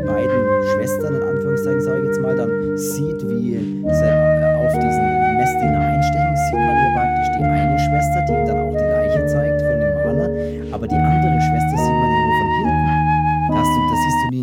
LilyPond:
<<
  \new Staff \with { instrumentName = "Flute" } { \time 4/4 \key g \minor \tempo 4 = 68 c''4 bes'2~ bes'8 r8 | \key ees \minor ees''4 ges''4 f''4 aes''8 ges''8 | f''4. ees''8 d''4. r8 | ges''4 bes''4 aes''4 ces'''8 bes''8 | }
  \new Staff \with { instrumentName = "Grand piano" } { \time 4/4 \key g \minor \tuplet 3/2 { g,8 g8 d'8 bes'8 g8 d8 g8 d8 d'8 bes'8 g8 d8 } | \key ees \minor ees,4 <bes ges' bes'>4 d,4 <bes f' bes'>4 | d,4 <bes aes' bes'>4 d,4 <bes aes' bes'>4 | ees,4 <bes ges' ees''>4 ees,4 <ces' ees' ees''>4 | }
>>